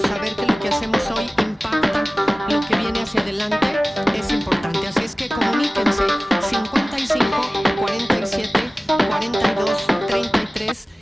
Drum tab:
CC |----------------|----------------|----------------|----------------|
HH |xooxx-oxx-oxx-ox|xooxx-oxx-oxx-ox|xooxx-oxx-oxx-ox|xooxx-oxx-oxo-ox|
TB |x-xxxxxxx-xxx-xx|xxxxxxxxx-xxx-xx|x-xxxxxxx-xxx-xx|xxxxxxxxxxxxxxxx|
SD |o---o---o---o---|o---o---o---o---|o---o---o---o---|o---o---o---o---|
BD |o---o---o---o---|o---o---o---o---|o---o---o---o---|----------------|

CC |x---------------|----------------|
HH |xooxx-oxx-oxx-ox|xooxx-oxx-oxx-ox|
TB |xx-xxx-x-x-xxx-x|xx-xxx-xxx-xxx-x|
SD |o---o---o---o---|o---o---o---o---|
BD |o---o---o---o---|o---o---o---o---|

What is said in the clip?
saber que lo que hacemos hoy impacta lo que viene hacia adelante, es importante. Así es que comuníquense 55 47 42 33